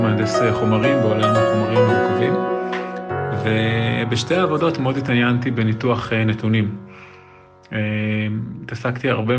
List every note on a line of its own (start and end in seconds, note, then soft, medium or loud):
0.00 0.33 F#3 medium
0.00 0.19 E4 medium
0.00 0.22 C#5 loud
0.10 0.34 F#4 medium
0.22 0.35 E5 loud
0.34 0.83 F#3 medium
0.34 0.57 F#4 medium
0.34 0.84 D#5 loud
0.58 1.08 F#4 medium
0.83 1.34 F#3 medium
0.83 1.20 E4 medium
0.83 1.22 C#5 loud
1.10 1.35 F#4 medium
1.23 1.36 D#5 loud
1.35 1.88 F#3 medium
1.35 1.73 F4 loud
1.35 1.75 C#5 loud
1.63 1.87 F#4 medium
1.76 1.89 B4 loud
1.89 2.47 F#3 medium
1.89 2.44 B3 medium
1.89 2.16 F#4 loud
2.18 2.78 F#4 medium
2.48 3.08 F#3 medium
2.79 3.08 F#4 medium
3.09 6.19 F#2 medium
3.09 6.19 C#3 medium
3.09 6.18 F#4 medium
4.31 7.40 A#4 medium
4.31 7.41 C#5 medium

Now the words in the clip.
מהנדס חומרים בעולם החומרים המרוכבים. ובשתי העבודות מאוד התעניינתי בניתוח נתונים. התעסקתי הרבה